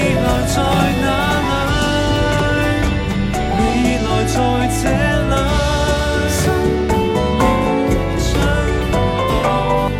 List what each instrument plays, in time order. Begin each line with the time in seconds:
0.03 upright bass B1, steel-string acoustic guitar A3 C4 F#4, grand piano C5, high conga, maracas
0.16 grand piano E5
0.28 grand piano D#5, muted steel-string acoustic guitar stroke, high bongo, high conga, maracas
0.42 grand piano E5
0.54 steel-string acoustic guitar F#3 B3 D#4 F#4, grand piano F#5, high conga, claves, maracas
0.67 grand piano G5
0.79 upright bass E2, steel-string acoustic guitar F#3 B3 D#4 F#4, grand piano F#5, high bongo, low bongo, high conga, maracas
0.93 grand piano B4
1.05 grand piano D#5, maracas
1.18 grand piano F#5
1.30 steel-string acoustic guitar B2 E3 G3 B3 E4, grand piano G5, high bongo, high conga, claves, maracas
1.43 grand piano B5
1.56 high conga, maracas
1.81 steel-string acoustic guitar E3 G3 B3 E4, high bongo, high conga, maracas
2.06 upright bass A1, steel-string acoustic guitar E3 G3 B3 E4, high bongo, high conga, maracas
2.32 muted steel-string acoustic guitar stroke, high bongo, high conga, low conga, claves, maracas
2.57 steel-string acoustic guitar A3 C4 E4, high bongo, high conga, maracas
2.82 upright bass D2, steel-string acoustic guitar E3 A3 C4 E4, high bongo, low bongo, high conga, claves, maracas
3.08 high bongo, high conga, maracas
3.33 steel-string acoustic guitar D3 A3 D4 F#4, grand piano F#5, high bongo, high conga, maracas
3.51 grand piano G5
3.59 high conga, maracas
3.68 grand piano F#5
3.84 steel-string acoustic guitar D3 A3 D4 F#4, grand piano E5, high bongo, high conga, claves, maracas
4.10 upright bass A1, steel-string acoustic guitar A3 D4 F#4, grand piano F#5, high conga, maracas
4.35 grand piano G5, muted steel-string acoustic guitar stroke, high bongo, high conga, maracas
4.61 steel-string acoustic guitar A3 C4 E4, grand piano F#5, high conga, claves, maracas
4.86 upright bass B1, steel-string acoustic guitar E3 A3 C4 E4, grand piano E5, high bongo, low bongo, high conga, maracas
5.07 grand piano D5
5.12 grand piano D#5, maracas
5.36 steel-string acoustic guitar B2 F#3 B3 D#4 F#4, high bongo, high conga, claves, maracas
5.63 high conga, maracas
5.88 steel-string acoustic guitar F#3 B3 D#4 F#4, high bongo, high conga, maracas
6.13 upright bass F#2, steel-string acoustic guitar F#3 B3 D#4 F#4, high bongo, high conga, maracas
6.38 muted steel-string acoustic guitar stroke, high bongo, high conga, low conga, claves, maracas
6.64 upright bass E2, steel-string acoustic guitar F#3 B3 D#4 F#4, high bongo, high conga, low conga, maracas
6.89 upright bass F#2, steel-string acoustic guitar F#3 B3 D#4 F#4, grand piano A4 A5, high bongo, low bongo, high conga, claves, maracas
7.15 grand piano B4 D#5 F#5 B5, high bongo, high conga, maracas
7.40 steel-string acoustic guitar F#3 A3 C4 F#4, grand piano C5 F#5 A5 C6, high bongo, high conga, maracas
7.66 grand piano A4 C5 F#5 A5, high conga, maracas
7.91 steel-string acoustic guitar F#3 A3 C4 F#4, high bongo, high conga, claves, maracas
8.16 upright bass B1, steel-string acoustic guitar A3 C4 F#4, high conga, maracas
8.42 muted steel-string acoustic guitar stroke, high bongo, high conga, maracas
8.67 steel-string acoustic guitar E3 B3 E4 F#4, high conga, claves, maracas
8.92 upright bass G1, steel-string acoustic guitar E3 B3 E4 F#4, grand piano B4 E5 F#5 B5, high bongo, low bongo, high conga, maracas
9.18 grand piano C5 C6, maracas
9.43 steel-string acoustic guitar B2 D3 G3 B3 G4, grand piano D5 G5 B5 D6, high bongo, high conga, claves, maracas
9.65 grand piano A#5
9.69 grand piano B4 D5 G5 B5, high conga, maracas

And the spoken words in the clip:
来在哪里？未来在这里，生命最好，